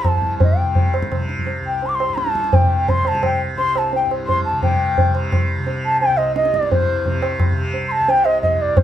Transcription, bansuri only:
0, 0, Header, 1, 2, 480
1, 0, Start_track
1, 0, Tempo, 351906
1, 559, Time_signature, 3, 2, 24, 8
1, 6314, Tempo, 345423
1, 12154, End_track
2, 0, Start_track
2, 0, Title_t, "Bansuri"
2, 0, Program_c, 0, 73
2, 103, Note_on_c, 0, 81, 81
2, 573, Note_off_c, 0, 81, 0
2, 592, Note_on_c, 0, 79, 71
2, 1251, Note_off_c, 0, 79, 0
2, 2271, Note_on_c, 0, 79, 78
2, 2533, Note_on_c, 0, 84, 94
2, 2554, Note_off_c, 0, 79, 0
2, 2572, Note_on_c, 0, 86, 75
2, 2592, Note_off_c, 0, 84, 0
2, 2657, Note_on_c, 0, 84, 88
2, 2678, Note_off_c, 0, 86, 0
2, 2966, Note_on_c, 0, 81, 83
2, 2986, Note_off_c, 0, 84, 0
2, 3465, Note_on_c, 0, 79, 79
2, 3486, Note_off_c, 0, 81, 0
2, 3946, Note_on_c, 0, 84, 91
2, 3966, Note_off_c, 0, 79, 0
2, 4195, Note_on_c, 0, 81, 84
2, 4216, Note_off_c, 0, 84, 0
2, 4421, Note_off_c, 0, 81, 0
2, 4436, Note_on_c, 0, 79, 64
2, 4645, Note_off_c, 0, 79, 0
2, 4881, Note_on_c, 0, 84, 100
2, 5153, Note_on_c, 0, 81, 81
2, 5174, Note_off_c, 0, 84, 0
2, 5377, Note_off_c, 0, 81, 0
2, 5398, Note_on_c, 0, 79, 65
2, 5603, Note_off_c, 0, 79, 0
2, 5823, Note_on_c, 0, 84, 89
2, 6051, Note_off_c, 0, 84, 0
2, 6068, Note_on_c, 0, 81, 74
2, 6293, Note_off_c, 0, 81, 0
2, 6323, Note_on_c, 0, 79, 78
2, 6994, Note_off_c, 0, 79, 0
2, 8013, Note_on_c, 0, 81, 91
2, 8220, Note_off_c, 0, 81, 0
2, 8228, Note_on_c, 0, 79, 99
2, 8457, Note_on_c, 0, 75, 91
2, 8478, Note_off_c, 0, 79, 0
2, 8712, Note_off_c, 0, 75, 0
2, 8724, Note_on_c, 0, 75, 92
2, 8994, Note_on_c, 0, 74, 81
2, 9015, Note_off_c, 0, 75, 0
2, 9220, Note_off_c, 0, 74, 0
2, 9238, Note_on_c, 0, 72, 76
2, 9892, Note_off_c, 0, 72, 0
2, 10832, Note_on_c, 0, 84, 72
2, 10883, Note_on_c, 0, 81, 95
2, 10903, Note_off_c, 0, 84, 0
2, 11129, Note_on_c, 0, 79, 94
2, 11150, Note_off_c, 0, 81, 0
2, 11344, Note_on_c, 0, 75, 93
2, 11365, Note_off_c, 0, 79, 0
2, 11575, Note_off_c, 0, 75, 0
2, 11584, Note_on_c, 0, 75, 83
2, 11854, Note_on_c, 0, 74, 84
2, 11875, Note_off_c, 0, 75, 0
2, 12077, Note_on_c, 0, 72, 76
2, 12098, Note_off_c, 0, 74, 0
2, 12154, Note_off_c, 0, 72, 0
2, 12154, End_track
0, 0, End_of_file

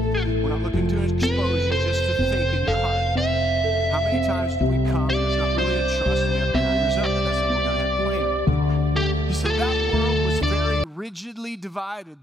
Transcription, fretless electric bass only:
0, 0, Header, 1, 2, 480
1, 0, Start_track
1, 0, Key_signature, 0, "major"
1, 0, Tempo, 967742
1, 366, Time_signature, 4, 2, 24, 8
1, 5376, End_track
2, 0, Start_track
2, 0, Title_t, "Fretless electric bass"
2, 0, Program_c, 0, 35
2, 0, Note_on_c, 0, 33, 72
2, 345, Note_off_c, 0, 33, 0
2, 364, Note_on_c, 0, 29, 78
2, 1065, Note_off_c, 0, 29, 0
2, 1084, Note_on_c, 0, 29, 66
2, 1308, Note_off_c, 0, 29, 0
2, 1326, Note_on_c, 0, 29, 70
2, 2266, Note_off_c, 0, 29, 0
2, 2283, Note_on_c, 0, 36, 75
2, 2985, Note_off_c, 0, 36, 0
2, 3004, Note_on_c, 0, 36, 75
2, 3228, Note_off_c, 0, 36, 0
2, 3243, Note_on_c, 0, 36, 85
2, 4185, Note_off_c, 0, 36, 0
2, 4203, Note_on_c, 0, 38, 81
2, 4904, Note_off_c, 0, 38, 0
2, 4924, Note_on_c, 0, 38, 67
2, 5148, Note_off_c, 0, 38, 0
2, 5164, Note_on_c, 0, 38, 74
2, 5376, Note_off_c, 0, 38, 0
2, 5376, End_track
0, 0, End_of_file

